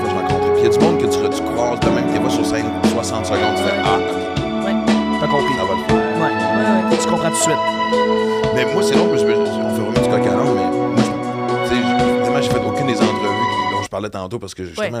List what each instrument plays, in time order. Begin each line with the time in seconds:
Already playing: cello section F#2, grand piano F#3 A3 C#4 C#5 F#5, steel-string acoustic guitar A3 C#4 F#4 G#4, string section A3 F#5 C#6, french horn section F#4, violin section G#5
0.04 shaker
0.29 cello section F#2, grand piano G#4, french horn section G#4, kick, closed hi-hat
0.55 shaker
0.80 grand piano C#4, snare, closed hi-hat, shaker
1.06 shaker
1.32 cello section E2, french horn section E4, grand piano C#5, closed hi-hat, shaker
1.56 shaker
1.82 steel-string acoustic guitar F#2 E3 A3 D4 E4 A4, cello section F#2, grand piano F#3, french horn section D4, string section E5 D6, kick, closed hi-hat, shaker
2.08 shaker
2.32 steel-string acoustic guitar A3 D4 E4 A4, grand piano D4, closed hi-hat, shaker
2.58 cello section F#2, shaker
2.83 grand piano E4, snare, closed hi-hat, shaker
3.09 shaker
3.35 grand piano F#4, violin section F#5, closed hi-hat
3.60 shaker
3.84 steel-string acoustic guitar A3 D4 E4, grand piano A4, kick, closed hi-hat, shaker
3.90 steel-string acoustic guitar A4
4.11 shaker
4.36 cello section D2, grand piano E4, kick, closed hi-hat
4.61 shaker
4.87 grand piano D4, violin section B5, snare, closed hi-hat, shaker
5.13 shaker
5.38 grand piano F#4, closed hi-hat, shaker
5.63 shaker
5.89 cello section A2, steel-string acoustic guitar A3 B3 E4 A4, grand piano A3, string section B4 E6, violin section A5, kick, closed hi-hat, shaker
6.15 shaker
6.39 steel-string acoustic guitar B3 E4 A4, grand piano E4, closed hi-hat, shaker
6.65 shaker
6.90 grand piano B4, violin section B5, snare, closed hi-hat, shaker
7.16 shaker
7.41 cello section A2, grand piano E5, closed hi-hat
7.67 shaker
7.91 steel-string acoustic guitar A3 B3, french horn section A4, grand piano B4, string section F#6, closed hi-hat, shaker
7.95 steel-string acoustic guitar E4
8.18 shaker
8.42 cello section A2, grand piano E5, kick, closed hi-hat
8.68 french horn section G#4, shaker
8.93 grand piano E4, snare, closed hi-hat, shaker
9.19 shaker
9.44 cello section A2, french horn section F#4, grand piano E5, closed hi-hat, shaker
9.69 shaker
9.95 steel-string acoustic guitar B2 F#3 C#4 D4 F#4, cello section B2, grand piano B3, french horn section E4, string section C#5 F#5 C#6, kick, closed hi-hat, shaker
10.21 shaker
10.45 french horn section D4, steel-string acoustic guitar D4 F#4, grand piano F#4, closed hi-hat, shaker
10.72 cello section B2, shaker
10.97 grand piano D4, snare, closed hi-hat, shaker
11.23 shaker
11.48 grand piano F#4, violin section F#5, closed hi-hat
11.74 shaker
11.97 steel-string acoustic guitar F#3 D4, grand piano B3, kick, closed hi-hat, shaker
12.01 steel-string acoustic guitar C#4 F#4
12.25 shaker
12.50 cello section G#2, grand piano C#5, kick, closed hi-hat
12.75 shaker
13.00 grand piano F#4, violin section B5, snare, closed hi-hat, shaker
13.26 shaker
13.52 grand piano D4, closed hi-hat, shaker
13.76 shaker